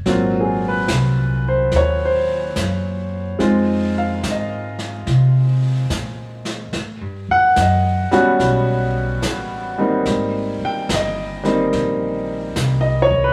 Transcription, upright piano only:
0.06 2.40 A#2 medium
0.06 2.39 F#3 medium
0.06 2.40 C4 soft
0.06 2.40 F4 medium
0.41 0.64 G#4 medium
0.68 1.44 B4 medium
1.48 1.74 C5 medium
1.76 2.02 C#5 medium
2.05 2.83 C5 medium
3.39 5.73 G#3 medium
3.39 5.74 C4 soft
3.39 5.74 D#4 soft
3.39 5.74 F4 medium
3.98 4.24 F5 medium
4.30 5.07 D#5 medium
7.31 7.57 F#5 medium
7.60 8.38 D#5 medium
8.11 8.37 G3 medium
8.11 8.37 B3 medium
8.11 8.38 C#4 medium
8.11 8.38 F#4 medium
9.78 10.84 G3 medium
9.78 10.84 A#3 medium
9.78 10.84 C4 medium
9.78 10.85 D#4 medium
10.65 10.90 G5 medium
10.95 11.71 D#5 medium
11.44 11.69 G3 medium
11.44 11.70 A#3 medium
11.44 11.70 C4 medium
11.44 11.70 D#4 medium
12.81 13.09 D#5 medium
13.02 13.20 C#5 medium
13.24 13.33 B4 medium

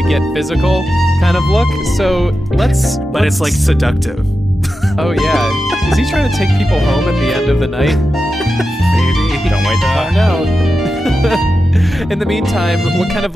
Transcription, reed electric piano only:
0.04 0.46 A#3 medium
0.04 0.46 C4 medium
0.04 0.46 D#4 medium
0.04 0.46 G4 loud
0.52 1.49 A#3 medium
0.52 1.50 C4 medium
0.52 1.50 D#4 medium
0.52 1.50 F4 medium
1.68 1.83 A#3 medium
1.68 1.83 C4 medium
1.68 1.83 D#4 medium
1.68 1.84 A4 medium
1.84 2.41 A3 medium
1.84 2.41 C4 medium
1.84 2.41 D4 medium
1.84 2.41 F4 medium
2.50 2.79 A3 medium
2.50 2.79 C4 medium
2.50 2.79 D4 medium
2.50 2.80 G4 loud
2.84 3.53 A3 medium
2.84 3.53 C4 medium
2.84 3.54 D4 medium
2.84 3.54 F4 loud
3.65 4.76 A3 medium
3.65 4.77 C4 medium
3.65 4.77 D4 medium
3.65 4.77 G4 medium
4.98 5.27 A3 medium
4.98 5.27 C4 medium
4.98 5.28 D4 medium
4.98 5.27 G4 medium
5.31 5.73 A3 medium
5.31 5.74 C4 medium
5.31 5.74 D4 medium
5.31 5.74 G4 medium
5.82 6.78 A3 medium
5.82 6.79 C4 medium
5.82 6.79 D4 medium
5.82 6.79 F4 medium
6.80 7.63 G#3 medium
6.80 7.63 C4 medium
6.80 7.64 D#4 medium
6.80 7.64 F4 medium
7.78 8.07 G#3 loud
7.78 8.07 C4 medium
7.78 8.07 D#4 medium
7.78 8.08 F4 loud
8.13 8.82 G#3 medium
8.13 8.82 C4 medium
8.13 8.83 D#4 medium
8.13 8.82 F4 medium
8.95 9.78 G#3 medium
8.95 9.78 C4 medium
8.95 9.78 D#4 medium
8.95 9.79 F4 medium
10.27 10.55 A#3 medium
10.27 10.55 C4 medium
10.27 10.56 D#4 medium
10.27 10.56 G4 medium
10.60 11.02 A#3 medium
10.60 11.02 C4 medium
10.60 11.02 D#4 medium
10.60 11.02 G4 medium
11.08 12.06 A#3 medium
11.08 12.06 C4 medium
11.08 12.06 D#4 medium
11.08 12.06 F4 medium
12.25 12.40 A#3 medium
12.25 12.40 C4 medium
12.25 12.40 D#4 medium
12.25 12.40 A#4 loud
12.41 13.26 A#3 medium
12.41 13.26 C4 medium
12.41 13.26 F4 medium
12.41 13.26 A4 medium

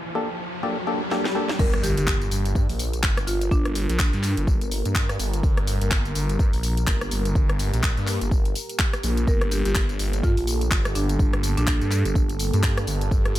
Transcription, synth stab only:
0.15 0.29 A#3 medium
0.15 0.29 D4 medium
0.15 0.29 G4 medium
0.15 0.29 A4 loud
0.63 0.77 A#3 loud
0.63 0.77 D4 medium
0.63 0.77 G4 medium
0.63 0.77 A4 loud
0.87 1.01 A#3 loud
0.87 1.01 D4 medium
0.87 1.01 G4 medium
0.87 1.01 A4 loud
1.11 1.25 A#3 loud
1.11 1.25 D4 medium
1.11 1.25 G4 medium
1.11 1.25 A4 loud
1.35 1.49 A#3 loud
1.35 1.49 D4 loud
1.35 1.49 G4 medium
1.35 1.49 A4 loud

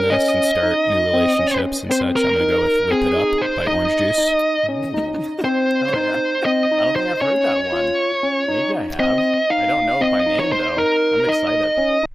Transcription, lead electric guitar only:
0.00 0.14 A#4 medium
0.10 1.59 D#5 loud
1.91 1.98 C5 medium
2.16 2.91 A#4 medium
2.92 3.44 G#4 medium
3.42 3.67 C5 medium
3.67 4.65 D#5 medium
5.44 5.93 C5 medium
5.94 6.45 C5 medium
6.45 6.95 D#5 medium
6.96 7.21 C5 medium
7.21 8.70 C#5 medium
8.99 9.52 D#5 medium
9.50 10.02 F5 medium
10.01 10.36 D#5 medium
10.39 10.51 C#5 medium
10.52 10.78 C5 medium
10.78 11.30 A#4 medium
11.29 12.06 D#5 medium

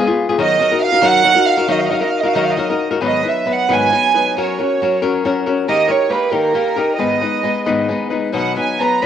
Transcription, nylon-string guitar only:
0.07 0.29 B3 soft
0.07 0.28 F4 medium
0.07 0.28 G#4 medium
0.29 0.38 B3 soft
0.29 0.39 F4 medium
0.29 0.39 G#4 medium
0.38 0.60 D#3 medium
0.38 0.58 F#3 medium
0.38 0.59 D#4 medium
0.38 0.59 F#4 medium
0.38 0.60 A#4 medium
0.59 0.71 F#3 medium
0.59 0.71 D#4 medium
0.59 0.71 F#4 medium
0.59 0.70 A#4 medium
0.71 0.92 D#4 soft
0.71 0.91 F#4 soft
0.71 0.91 A#4 medium
0.92 1.01 D#4 medium
0.92 1.00 F#4 medium
0.92 1.02 A#4 medium
1.01 1.25 D#3 medium
1.01 1.23 F#3 medium
1.01 1.23 D#4 medium
1.01 1.24 F#4 medium
1.01 1.25 A#4 medium
1.24 1.36 F#3 medium
1.24 1.35 D#4 medium
1.24 1.35 F#4 medium
1.24 1.33 A#4 medium
1.34 1.57 D#4 medium
1.34 1.57 F#4 medium
1.34 1.56 A#4 medium
1.57 1.67 D#4 medium
1.57 1.67 F#4 medium
1.57 1.68 A#4 medium
1.68 1.91 D#3 medium
1.68 1.88 F#3 medium
1.68 1.89 D#4 medium
1.68 1.89 F#4 medium
1.68 1.90 A#4 medium
1.90 2.02 F#3 medium
1.90 2.01 D#4 medium
1.90 2.01 F#4 medium
1.90 1.99 A#4 medium
2.01 2.24 D#4 soft
2.01 2.24 F#4 soft
2.01 2.22 A#4 medium
2.23 2.35 D#4 soft
2.23 2.35 F#4 soft
2.23 2.35 A#4 medium
2.35 2.58 D#3 medium
2.35 2.56 F#3 medium
2.35 2.56 D#4 medium
2.35 2.57 F#4 medium
2.35 2.57 A#4 medium
2.57 2.69 F#3 medium
2.57 2.69 D#4 medium
2.57 2.69 F#4 medium
2.57 2.69 A#4 medium
2.70 2.91 D#4 soft
2.70 2.90 F#4 medium
2.70 2.89 A#4 medium
2.91 3.01 D#4 soft
2.91 3.01 F#4 medium
2.91 3.01 A#4 medium
3.01 3.25 G#2 medium
3.01 3.25 D#3 medium
3.01 3.24 F#3 medium
3.01 3.23 B3 medium
3.01 3.23 D#4 medium
3.01 3.22 B4 medium
3.23 3.44 F#3 soft
3.23 3.45 B3 soft
3.23 3.46 D#4 soft
3.23 3.46 B4 soft
3.45 3.69 F#3 soft
3.45 3.69 B3 medium
3.45 3.68 D#4 medium
3.45 3.68 B4 medium
3.69 3.92 G#2 soft
3.69 3.92 D#3 medium
3.69 3.90 F#3 medium
3.69 3.90 B3 soft
3.69 3.91 D#4 medium
3.69 3.92 B4 medium
3.91 4.14 F#3 soft
3.91 4.14 B3 medium
3.91 4.14 D#4 medium
3.91 4.13 B4 medium
4.14 4.36 F#3 soft
4.14 4.38 B3 soft
4.14 4.37 D#4 soft
4.14 4.37 B4 medium
4.37 4.59 F#3 medium
4.37 4.59 C#4 medium
4.37 4.59 F#4 medium
4.37 4.58 A#4 medium
4.59 4.81 C#4 soft
4.59 4.82 F#4 soft
4.59 4.81 A#4 soft
4.82 5.02 F#3 medium
4.82 5.01 C#4 medium
4.82 5.02 F#4 medium
4.82 5.01 A#4 medium
5.02 5.24 F#3 medium
5.02 5.24 C#4 medium
5.02 5.24 F#4 medium
5.02 5.24 A#4 medium
5.25 5.47 F#3 medium
5.25 5.47 C#4 medium
5.25 5.46 F#4 medium
5.25 5.45 A#4 medium
5.46 5.69 C#4 medium
5.46 5.68 F#4 medium
5.46 5.67 A#4 medium
5.68 5.90 D#3 medium
5.68 5.90 A#3 medium
5.68 5.88 D#4 medium
5.68 5.87 G4 medium
5.68 5.86 A#4 medium
5.88 6.09 D#4 soft
5.88 6.09 G4 soft
5.88 6.11 A#4 soft
6.10 6.31 A#3 medium
6.10 6.31 D#4 medium
6.10 6.30 G4 medium
6.10 6.30 A#4 medium
6.31 6.55 D#3 medium
6.31 6.53 A#3 medium
6.31 6.54 D#4 medium
6.31 6.53 G4 soft
6.31 6.54 A#4 medium
6.54 6.77 A#3 medium
6.54 6.77 D#4 medium
6.54 6.76 G4 medium
6.54 6.75 A#4 soft
6.76 6.99 D#4 soft
6.76 6.99 G4 medium
6.76 6.99 A#4 medium
6.98 7.22 G#2 medium
6.98 7.22 D#3 medium
6.98 7.21 G#3 medium
6.98 7.21 B3 medium
6.98 7.21 D#4 medium
6.98 7.20 B4 medium
7.21 7.42 G#3 soft
7.21 7.43 B3 soft
7.21 7.44 D#4 soft
7.21 7.44 B4 soft
7.43 7.66 G#3 soft
7.43 7.66 B3 soft
7.43 7.65 D#4 medium
7.43 7.65 B4 medium
7.66 7.90 G#2 medium
7.66 7.90 D#3 soft
7.66 7.87 G#3 medium
7.66 7.89 B3 medium
7.66 7.89 D#4 medium
7.66 7.89 B4 medium
7.89 8.11 G#3 medium
7.89 8.11 B3 medium
7.89 8.10 D#4 medium
7.89 8.09 B4 medium
8.10 8.33 G#3 soft
8.10 8.33 B3 soft
8.10 8.32 D#4 medium
8.10 8.33 B4 medium
8.32 8.57 B2 medium
8.32 8.56 D#3 medium
8.32 8.56 F#3 medium
8.32 8.56 B3 medium
8.32 8.56 D#4 medium
8.32 8.55 B4 medium
8.57 8.78 F#3 soft
8.57 8.79 B3 soft
8.57 8.79 D#4 soft
8.57 8.80 B4 soft
8.80 9.01 F#3 soft
8.80 9.01 B3 medium
8.80 9.01 D#4 medium
8.80 9.01 B4 medium
9.02 9.06 B2 soft
9.02 9.06 F#3 medium
9.02 9.06 B3 medium
9.02 9.06 D#4 medium
9.02 9.06 B4 medium

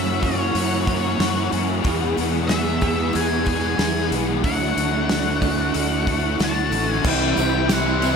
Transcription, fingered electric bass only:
0.00 0.51 F#2 medium
0.55 1.16 F#2 medium
1.19 1.50 F#2 medium
1.53 1.83 F#2 medium
1.85 2.15 E2 medium
2.18 3.11 E2 medium
3.15 3.76 E2 medium
3.79 4.10 E2 medium
4.11 4.42 B1 medium
4.44 4.75 D2 loud
4.77 5.70 D2 medium
5.75 6.36 D2 medium
6.40 6.70 D2 medium
6.72 7.02 A1 medium
7.04 7.35 C2 loud
7.38 8.15 C2 medium

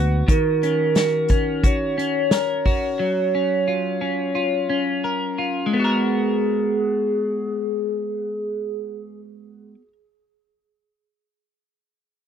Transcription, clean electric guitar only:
0.00 0.29 G#3 medium
0.00 0.36 B3 medium
0.00 0.96 F#4 medium
0.28 3.00 D#3 medium
0.63 1.30 C#4 medium
0.97 1.63 F#4 medium
1.30 1.97 C#4 medium
1.64 2.65 F#4 medium
1.98 3.34 C#4 medium
2.32 5.04 A#4 medium
2.66 3.67 F#4 medium
2.99 5.66 F#3 medium
3.35 4.00 C#4 medium
3.68 4.34 F4 medium
4.01 4.68 C#4 medium
4.35 5.37 F4 medium
4.70 5.73 C#4 medium
5.04 5.84 A#4 medium
5.38 5.79 F4 medium
5.66 9.74 G#3 medium
5.73 9.81 B3 medium
5.80 9.88 F#4 medium
5.84 9.92 A#4 medium

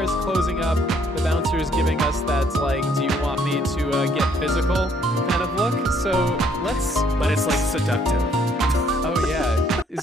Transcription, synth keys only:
0.00 0.29 C4 medium
0.00 0.29 D#4 medium
0.00 0.29 G#4 medium
0.00 0.29 D#5 medium
0.35 0.70 A#3 medium
0.35 0.70 F4 medium
0.35 0.70 G4 medium
0.35 0.70 D#5 medium
0.76 1.23 A#3 medium
0.76 1.23 F4 medium
0.76 1.23 G4 medium
0.76 1.23 F5 medium
1.31 1.66 A#3 medium
1.31 1.66 F4 medium
1.31 1.66 G4 medium
1.31 1.66 D#5 medium
1.72 2.07 A#3 medium
1.72 2.07 F4 medium
1.72 2.08 G4 medium
1.72 2.08 C5 medium
2.14 2.49 A#3 medium
2.14 2.49 F4 medium
2.14 2.49 G4 medium
2.14 2.49 D5 medium
2.55 2.90 C#4 medium
2.55 2.90 F4 medium
2.55 2.90 G#4 medium
2.55 2.90 D#5 medium
2.96 3.43 C#4 medium
2.96 3.43 F4 medium
2.96 3.43 G#4 medium
2.96 3.43 D#5 medium
3.51 3.86 C#4 medium
3.51 3.86 F4 medium
3.51 3.86 G#4 medium
3.51 3.87 D#5 medium
3.93 4.28 C#4 medium
3.93 4.28 F4 medium
3.93 4.28 G#4 medium
3.93 4.28 D#5 medium
4.34 4.48 C#4 medium
4.34 4.47 F4 medium
4.34 4.48 G#4 medium
4.34 4.48 D#5 medium
4.48 5.06 C4 medium
4.48 5.06 F4 medium
4.48 5.06 A#4 medium
4.48 5.06 D5 medium
5.16 5.63 C4 medium
5.16 5.63 F4 medium
5.16 5.63 A#4 medium
5.16 5.63 D5 medium
5.71 6.06 C4 medium
5.71 6.07 F4 medium
5.71 6.07 A#4 medium
5.71 6.07 D5 medium
6.13 6.48 C4 medium
6.13 6.48 F4 medium
6.13 6.48 A#4 medium
6.13 6.48 D5 medium
6.54 6.89 C4 medium
6.54 6.89 F4 medium
6.54 6.89 A#4 medium
6.54 6.89 C5 medium
6.95 7.30 C4 medium
6.95 7.30 D#4 medium
6.95 7.30 G#4 medium
6.95 7.31 D#5 medium
7.37 7.83 C4 medium
7.37 7.83 D#4 medium
7.37 7.83 G#4 medium
7.37 7.83 D#5 medium
7.92 8.04 C4 medium
7.92 8.06 D#4 medium
7.92 8.06 G#4 medium
7.92 8.06 F5 medium
8.05 8.29 C4 medium
8.05 8.29 F4 medium
8.05 8.29 A#4 medium
8.05 8.29 D5 medium
8.33 8.68 C4 medium
8.33 8.68 F4 medium
8.33 8.68 A#4 medium
8.33 8.68 F5 medium
8.74 9.09 C4 medium
8.74 9.09 F4 medium
8.74 9.09 A#4 medium
8.74 9.09 D5 loud
9.15 9.50 A#3 medium
9.15 9.51 D#4 medium
9.15 9.51 F4 medium
9.15 9.51 G4 medium
9.15 9.51 D#5 medium
9.57 9.82 A#3 medium
9.57 9.82 D#4 medium
9.57 9.82 F4 medium
9.57 9.82 G4 medium
9.57 9.82 D#5 medium

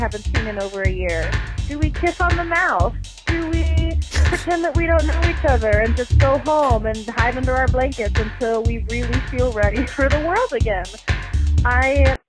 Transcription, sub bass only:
0.01 0.09 B1 loud
0.25 0.33 B1 medium
0.98 1.06 B1 loud
1.09 1.53 A1 loud
1.58 1.68 B1 loud
1.96 2.04 B1 loud
2.20 2.28 B1 medium
2.93 3.02 F#1 medium
3.53 3.85 D2 medium
3.91 3.99 D2 loud
4.15 4.23 D2 medium
4.88 4.97 D2 loud
4.99 5.44 C2 loud
5.48 5.58 D2 loud
5.86 5.94 D2 medium
6.10 6.19 D2 medium
6.83 6.92 A1 medium
7.32 7.40 D1 medium
7.43 7.53 C2 loud
7.57 7.74 B1 loud
7.81 7.89 B1 loud
8.05 8.14 B1 medium
8.79 8.87 B1 loud
8.90 9.34 A1 loud
9.38 9.48 B1 loud
9.76 9.84 B1 loud
10.01 10.09 B1 medium
10.74 10.82 F#1 medium
11.34 11.66 D2 medium
11.71 11.79 D2 loud
11.96 12.04 D2 medium

